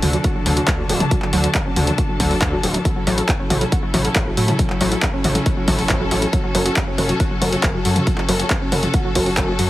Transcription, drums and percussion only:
0.02 open hi-hat, mid tom
0.13 closed hi-hat
0.24 kick, closed hi-hat
0.46 open hi-hat, mid tom
0.57 closed hi-hat
0.68 kick, clap, closed hi-hat
0.89 open hi-hat
1.00 closed hi-hat, mid tom
1.11 kick, closed hi-hat
1.22 clap
1.33 open hi-hat
1.44 closed hi-hat
1.55 kick, clap, closed hi-hat
1.76 open hi-hat, mid tom
1.87 closed hi-hat, mid tom
1.98 kick, closed hi-hat
2.20 kick, open hi-hat
2.31 open hi-hat
2.42 kick, clap, closed hi-hat
2.63 open hi-hat
2.74 closed hi-hat
2.85 kick, closed hi-hat
3.07 open hi-hat
3.18 closed hi-hat
3.29 kick, clap, closed hi-hat
3.50 open hi-hat, mid tom
3.61 closed hi-hat
3.72 kick, closed hi-hat
3.94 open hi-hat, mid tom
4.05 closed hi-hat
4.16 kick, clap, closed hi-hat
4.37 open hi-hat
4.48 closed hi-hat, mid tom
4.59 kick, closed hi-hat
4.70 clap
4.81 open hi-hat
4.92 closed hi-hat
5.03 kick, clap, closed hi-hat
5.24 open hi-hat, mid tom
5.35 closed hi-hat, mid tom
5.46 kick, closed hi-hat
5.68 kick, open hi-hat, mid tom
5.79 open hi-hat
5.89 kick, clap, closed hi-hat
6.11 open hi-hat
6.22 closed hi-hat
6.33 kick, closed hi-hat
6.55 open hi-hat
6.66 closed hi-hat
6.76 kick, clap, closed hi-hat
6.98 open hi-hat, mid tom
7.09 closed hi-hat
7.20 kick, closed hi-hat
7.42 open hi-hat, mid tom
7.53 closed hi-hat
7.63 kick, clap, closed hi-hat
7.85 open hi-hat
7.96 closed hi-hat, mid tom
8.07 kick, closed hi-hat
8.18 clap
8.29 open hi-hat
8.40 closed hi-hat
8.50 kick, clap, closed hi-hat
8.72 open hi-hat, mid tom
8.83 closed hi-hat, mid tom
8.94 kick, closed hi-hat
9.15 kick, open hi-hat
9.26 open hi-hat
9.37 kick, clap, closed hi-hat
9.59 open hi-hat

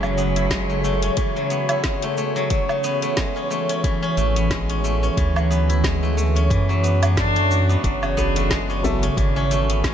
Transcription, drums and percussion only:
0.03 low woodblock, shaker
0.18 shaker
0.36 closed hi-hat, shaker
0.51 kick, snare, closed hi-hat, shaker
0.70 shaker
0.84 shaker
1.02 closed hi-hat, shaker
1.17 kick, closed hi-hat, shaker
1.36 shaker
1.50 closed hi-hat, shaker
1.69 closed hi-hat, low woodblock, shaker
1.84 kick, snare, closed hi-hat, shaker
2.02 closed hi-hat, shaker
2.17 shaker
2.36 shaker
2.50 kick, closed hi-hat, shaker
2.69 low woodblock, shaker
2.84 shaker
3.02 closed hi-hat, shaker
3.17 kick, snare, closed hi-hat, shaker
3.36 shaker
3.51 shaker
3.69 closed hi-hat, shaker
3.84 kick, closed hi-hat, shaker
4.03 shaker
4.17 closed hi-hat, shaker
4.36 closed hi-hat, shaker
4.51 kick, snare, closed hi-hat, shaker
4.70 closed hi-hat, shaker
4.85 shaker
5.03 shaker
5.17 kick, closed hi-hat, shaker
5.36 low woodblock, shaker
5.51 shaker
5.70 closed hi-hat, shaker
5.84 kick, snare, closed hi-hat, shaker
6.04 shaker
6.18 shaker
6.36 closed hi-hat, shaker
6.51 kick, closed hi-hat, shaker
6.70 shaker
6.84 closed hi-hat, shaker
7.03 closed hi-hat, low woodblock, shaker
7.17 kick, snare, closed hi-hat, shaker
7.36 closed hi-hat, shaker
7.51 shaker
7.70 shaker
7.84 kick, closed hi-hat, djembe slap, shaker
8.03 low woodblock, shaker
8.17 djembe slap, djembe bass, shaker
8.36 closed hi-hat, djembe tone, shaker
8.51 kick, snare, closed hi-hat, shaker
8.70 shaker
8.84 djembe slap, djembe tone, djembe bass, shaker
9.02 closed hi-hat, djembe tone, shaker
9.17 kick, closed hi-hat, shaker
9.37 shaker
9.51 closed hi-hat, shaker
9.70 closed hi-hat, shaker
9.84 kick, snare, closed hi-hat, shaker

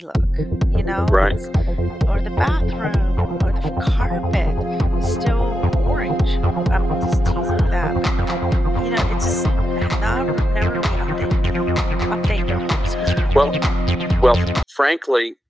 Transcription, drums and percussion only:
0.15 kick
0.61 kick
1.08 kick
1.54 kick
2.01 kick
2.47 kick
2.94 kick
3.40 kick
3.87 kick
4.33 kick
4.80 kick
5.26 kick
5.73 kick
6.19 kick
6.66 kick
7.13 kick
7.59 kick
8.05 kick, clap
8.29 clap
8.52 kick
8.98 kick, clap
9.45 kick
9.91 kick, clap
10.38 kick
10.84 kick, clap
11.31 kick
11.77 kick, clap
12.01 clap
12.24 kick
12.70 kick, clap
13.17 kick
13.63 kick, clap
14.10 kick
14.56 kick, clap

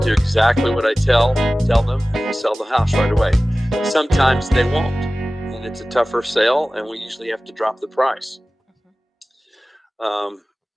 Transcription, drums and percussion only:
0.02 closed hi-hat, cowbell
0.17 kick, cross-stick, closed hi-hat
0.42 closed hi-hat
0.57 closed hi-hat, cowbell
0.81 closed hi-hat
0.96 closed hi-hat
1.20 closed hi-hat, cowbell
1.36 closed hi-hat
1.60 closed hi-hat
1.75 kick, cross-stick, closed hi-hat, cowbell
2.00 closed hi-hat
2.15 closed hi-hat
2.39 closed hi-hat
2.54 closed hi-hat
2.78 closed hi-hat
2.94 closed hi-hat
3.17 kick, closed hi-hat, cowbell
3.33 kick, cross-stick, closed hi-hat
3.57 closed hi-hat
3.72 closed hi-hat, cowbell
3.97 closed hi-hat
4.11 kick, snare, cowbell
4.51 kick, crash, cowbell

